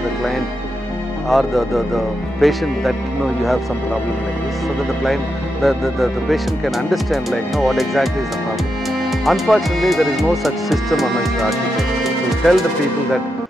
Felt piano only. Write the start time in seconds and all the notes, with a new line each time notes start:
Already playing: D#3 F3 G#3 C4
0.11 G#3
0.37 C4
0.63 G#3
0.90 F3
1.16 D#3
1.43 C4
1.69 G#3
1.96 G#3
2.23 E3
2.49 G3
2.75 A#3
3.02 C4
3.29 A#3
3.55 G3
3.82 E3
4.09 G3
4.36 A#3
4.62 C4
4.89 A#3
5.15 G3
5.42 E3
5.68 C4
5.94 G4
6.21 A#3
6.47 D#3
6.73 F3
7.00 G#3
7.26 C4
7.53 G#3
7.80 F3
8.06 D#3
8.33 F3
8.59 G#3
8.86 C4
9.12 G#3
9.39 F3
9.66 D#3
9.92 C4
10.19 G#3
10.45 G#3
10.72 E3
10.98 G3
11.25 A#3
11.52 C4
11.78 A#3
12.05 G3
12.31 E3
12.58 G3
12.84 A#3
13.11 C4
13.38 A#3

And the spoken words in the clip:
the client or the, the, the patient that you know you have some problem like this so that the client the, the, the, the patient can understand like know what exactly is the problem unfortunately there is no such system amongst the architect to tell the people that